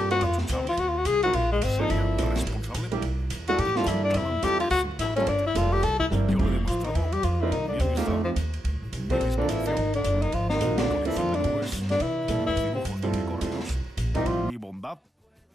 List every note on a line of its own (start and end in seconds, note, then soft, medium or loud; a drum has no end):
0.00 0.21 G2 medium
0.00 0.11 G4 loud
0.11 0.21 A#3 medium
0.11 0.21 C4 medium
0.11 0.21 D4 medium
0.11 0.21 F4 medium
0.11 0.25 F#4 loud
0.11 0.21 C5 medium
0.11 ride soft
0.21 0.49 F2 medium
0.21 0.40 F4 medium
0.21 kick soft
0.21 ride medium
0.38 0.53 A3 soft
0.38 snare soft
0.49 0.76 D2 medium
0.49 0.68 C4 medium
0.49 kick soft
0.49 hi-hat pedal medium
0.49 ride medium
0.67 0.81 F4 medium
0.67 ride soft
0.77 1.05 D#2 medium
0.77 0.90 F#4 loud
0.77 kick soft
0.77 ride medium
0.88 1.00 F4 medium
0.98 1.08 F#4 medium
1.05 1.33 C2 medium
1.05 1.23 G#4 loud
1.05 kick soft
1.05 hi-hat pedal medium
1.05 ride medium
1.23 1.33 F#3 medium
1.23 1.33 C4 medium
1.23 1.34 D#4 medium
1.23 1.33 F4 medium
1.23 1.36 F#4 medium
1.23 1.34 A#4 medium
1.23 ride soft
1.33 1.61 A#1 medium
1.33 1.51 F4 medium
1.33 kick soft
1.33 ride medium
1.52 1.65 G#3 medium
1.62 1.89 G#1 medium
1.62 1.82 C4 medium
1.62 kick soft
1.62 hi-hat pedal medium
1.62 ride medium
1.80 2.16 F3 medium
1.80 2.16 A#3 medium
1.80 2.16 C4 medium
1.80 2.16 D4 medium
1.80 1.92 D#4 medium
1.80 2.16 A4 medium
1.90 2.17 G1 medium
1.90 2.47 E4 medium
1.90 kick soft
1.90 ride medium
2.18 2.45 A#1 medium
2.18 2.34 F3 medium
2.18 2.34 A#3 medium
2.18 2.34 C4 medium
2.18 2.34 D4 medium
2.18 2.34 A4 medium
2.18 kick soft
2.18 hi-hat pedal medium
2.18 ride medium
2.36 snare medium
2.36 ride soft
2.46 2.73 A1 medium
2.46 kick soft
2.46 ride medium
2.64 ride soft
2.74 3.01 A#1 medium
2.74 kick soft
2.74 hi-hat pedal medium
2.74 ride medium
2.92 3.01 G3 medium
2.92 3.01 A#3 medium
2.92 3.02 D4 medium
2.92 3.02 E4 medium
2.92 3.02 G4 medium
2.92 ride soft
3.02 3.29 C2 medium
3.02 kick soft
3.02 ride medium
3.30 3.58 E2 loud
3.30 kick soft
3.30 hi-hat pedal medium
3.30 ride medium
3.48 3.58 G3 medium
3.48 3.58 A#3 medium
3.48 3.58 D4 medium
3.48 3.58 E4 medium
3.48 3.61 F#4 loud
3.48 3.59 A4 medium
3.48 ride soft
3.58 3.86 A2 medium
3.58 3.79 G4 loud
3.58 kick soft
3.58 ride medium
3.76 4.13 G3 medium
3.76 4.13 A#3 medium
3.76 4.13 D4 medium
3.76 4.13 E4 medium
3.76 3.89 F4 loud
3.76 4.13 A4 medium
3.76 snare soft
3.86 4.14 G2 medium
3.86 4.03 E4 medium
3.86 kick soft
3.86 hi-hat pedal medium
3.86 ride medium
4.04 4.18 D4 loud
4.14 4.42 F2 medium
4.14 4.46 E4 loud
4.14 kick soft
4.14 ride medium
4.42 4.70 E2 medium
4.42 4.58 G3 medium
4.42 4.58 C4 medium
4.42 4.59 E4 medium
4.42 4.58 F4 medium
4.42 4.60 G4 loud
4.42 4.59 A4 medium
4.42 kick soft
4.42 hi-hat pedal medium
4.42 ride medium
4.60 4.70 F4 medium
4.60 ride medium
4.70 4.98 D2 medium
4.70 4.81 F#4 loud
4.70 kick soft
4.70 ride medium
4.99 5.26 A1 medium
4.99 5.15 E4 medium
4.99 kick soft
4.99 hi-hat pedal medium
4.99 ride medium
5.16 5.27 G3 medium
5.16 5.26 A#3 medium
5.16 5.30 C#4 medium
5.16 5.27 D4 medium
5.16 5.27 F4 medium
5.16 5.27 A4 medium
5.16 ride soft
5.27 5.54 G1 medium
5.27 5.45 D4 medium
5.27 kick soft
5.27 ride medium
5.47 5.59 E4 loud
5.55 5.82 F1 loud
5.55 5.83 G3 medium
5.55 5.83 A#3 medium
5.55 5.83 D4 medium
5.55 5.83 F4 medium
5.55 5.74 F4 loud
5.55 5.83 A4 medium
5.55 kick soft
5.55 hi-hat pedal medium
5.55 ride medium
5.73 5.85 G4 loud
5.83 6.10 C2 medium
5.83 5.99 A4 loud
5.83 kick soft
5.83 ride medium
5.99 6.06 E4 loud
5.99 kick medium
6.10 6.38 G1 medium
6.10 6.26 G3 medium
6.10 6.27 C4 medium
6.10 6.27 D4 medium
6.10 6.27 E4 medium
6.10 6.27 A#4 medium
6.10 hi-hat pedal medium
6.10 high tom medium
6.29 high tom medium
6.39 6.66 F1 medium
6.39 6.55 A3 medium
6.39 6.55 C4 medium
6.39 6.55 E4 medium
6.39 6.55 F4 medium
6.39 6.55 G4 medium
6.39 kick medium
6.39 crash medium
6.67 6.94 A1 medium
6.67 6.86 F3 medium
6.67 6.86 F4 medium
6.67 kick soft
6.67 hi-hat pedal medium
6.67 ride medium
6.84 6.96 D#3 medium
6.84 6.97 D#4 medium
6.84 ride soft
6.95 7.22 E2 medium
6.95 7.15 E3 medium
6.95 7.15 E4 medium
6.95 kick soft
6.95 ride medium
7.12 7.25 G3 medium
7.12 7.26 G4 medium
7.12 ride soft
7.23 7.51 F2 medium
7.23 7.41 F3 medium
7.23 7.43 F4 medium
7.23 kick soft
7.23 hi-hat pedal medium
7.23 ride medium
7.39 7.53 E3 medium
7.39 7.51 A#3 medium
7.39 7.51 C4 medium
7.39 7.51 D4 medium
7.39 7.53 E4 medium
7.39 7.51 F4 medium
7.43 7.52 D#4 medium
7.51 7.79 C2 medium
7.51 7.68 D#3 medium
7.51 7.68 D#4 medium
7.51 kick soft
7.51 ride medium
7.68 7.81 D3 medium
7.68 7.82 D4 medium
7.79 8.07 D#2 medium
7.79 7.97 C3 medium
7.79 7.99 C4 medium
7.79 kick soft
7.79 hi-hat pedal medium
7.79 ride medium
7.96 8.08 A#2 medium
7.96 8.34 A3 medium
7.96 8.10 A#3 medium
7.96 8.34 C4 medium
7.96 8.34 D#4 medium
7.96 8.34 F4 medium
7.96 8.34 G4 medium
7.96 snare soft
7.96 ride medium
8.07 8.35 F2 medium
8.07 8.24 A2 medium
8.07 8.24 A3 medium
8.07 kick soft
8.24 8.35 F2 medium
8.24 8.31 F3 medium
8.36 8.63 D#2 medium
8.36 kick soft
8.36 hi-hat pedal medium
8.36 ride medium
8.54 ride soft
8.64 8.75 D2 medium
8.64 kick soft
8.64 ride medium
8.73 8.81 A#1 medium
8.82 8.91 A1 medium
8.93 9.19 C2 medium
8.93 kick soft
8.93 hi-hat pedal medium
8.93 ride medium
9.09 9.35 C3 medium
9.09 9.19 A#3 medium
9.09 9.36 C4 medium
9.09 9.20 C4 medium
9.09 9.20 D4 medium
9.09 9.20 F4 medium
9.09 9.20 A4 medium
9.09 kick soft
9.09 ride soft
9.20 9.47 A#1 medium
9.20 kick soft
9.20 ride medium
9.38 9.51 D3 medium
9.38 9.74 A#3 medium
9.38 9.74 C4 medium
9.38 9.74 D4 medium
9.38 9.51 D4 medium
9.38 9.74 F4 medium
9.38 9.74 A4 medium
9.48 9.75 A1 medium
9.48 9.65 E3 medium
9.48 9.66 E4 medium
9.48 kick soft
9.48 hi-hat pedal soft
9.48 ride medium
9.66 9.91 D#3 medium
9.66 9.92 D#4 medium
9.66 ride soft
9.76 10.03 G#1 medium
9.76 kick soft
9.76 ride medium
9.94 10.25 D3 medium
9.94 10.24 D4 medium
9.94 ride soft
10.04 10.31 F#1 medium
10.04 kick soft
10.04 hi-hat pedal medium
10.04 ride medium
10.22 10.34 D#3 medium
10.22 10.36 D#4 medium
10.22 ride soft
10.32 10.59 G#1 medium
10.32 10.50 F3 medium
10.32 10.49 F4 medium
10.32 kick soft
10.32 ride medium
10.50 10.77 D#3 medium
10.50 10.76 D#4 medium
10.50 snare medium
10.61 10.87 A#1 medium
10.61 10.89 A#3 medium
10.61 10.89 C4 medium
10.61 10.89 D#4 medium
10.61 10.89 F4 medium
10.61 10.89 F#4 medium
10.61 kick soft
10.61 hi-hat pedal medium
10.61 ride medium
10.78 11.04 D3 medium
10.78 11.04 D4 medium
10.78 snare medium
10.78 ride medium
10.87 11.15 D2 medium
11.05 11.19 E3 medium
11.05 11.42 A#3 medium
11.05 11.42 C4 medium
11.05 11.42 D4 medium
11.05 11.19 E4 medium
11.05 11.42 F4 medium
11.05 11.43 A4 medium
11.05 ride soft
11.16 11.43 F2 medium
11.16 11.37 F3 medium
11.16 11.37 F4 medium
11.16 kick soft
11.16 hi-hat pedal soft
11.16 ride medium
11.34 11.62 D3 medium
11.34 11.62 D4 medium
11.34 ride soft
11.44 11.72 A2 medium
11.44 kick soft
11.44 ride medium
11.62 snare soft
11.72 11.99 G2 medium
11.72 kick soft
11.72 hi-hat pedal medium
11.72 ride medium
11.82 snare soft
11.89 12.01 D3 medium
11.89 12.04 D4 medium
11.89 snare soft
11.89 ride soft
12.00 12.27 C3 medium
12.00 12.44 E3 medium
12.00 12.46 E4 medium
12.00 kick soft
12.00 ride medium
12.28 12.39 A#2 medium
12.28 12.44 G3 medium
12.28 12.44 A#3 medium
12.28 12.45 D4 medium
12.28 12.45 E4 medium
12.28 12.45 A4 medium
12.28 kick soft
12.28 hi-hat pedal medium
12.28 ride medium
12.39 12.47 G2 medium
12.45 12.56 E2 medium
12.45 12.71 E3 medium
12.45 12.72 E4 medium
12.57 12.84 A2 medium
12.57 kick soft
12.57 ride medium
12.73 12.83 C3 medium
12.73 12.84 C4 medium
12.85 13.12 G2 medium
12.85 kick soft
12.85 hi-hat pedal medium
12.85 ride medium
13.02 13.39 G3 medium
13.02 13.39 C4 medium
13.02 13.39 E4 medium
13.02 13.39 F4 medium
13.02 13.39 A4 medium
13.02 ride soft
13.12 13.40 F2 medium
13.12 kick soft
13.12 ride medium
13.41 13.68 E2 medium
13.41 13.57 G3 medium
13.41 13.57 C4 medium
13.41 13.57 E4 medium
13.41 13.57 F4 medium
13.41 13.57 A4 medium
13.41 kick soft
13.41 hi-hat pedal medium
13.41 ride medium
13.51 snare soft
13.60 snare soft
13.69 13.85 C2 medium
13.69 kick soft
13.69 ride medium
13.86 muted upright bass stroke soft
13.97 14.24 A#1 medium
13.97 kick soft
13.97 hi-hat pedal medium
13.97 ride medium
14.14 14.26 D#3 medium
14.14 14.50 G3 medium
14.14 14.50 C4 medium
14.14 14.28 D#4 medium
14.14 14.50 E4 medium
14.14 14.50 F4 medium
14.14 14.50 G4 medium
14.14 kick soft
14.14 ride soft
14.24 14.50 A1 medium
14.24 14.50 F3 medium
14.24 14.50 F4 medium
14.24 kick soft
14.24 ride medium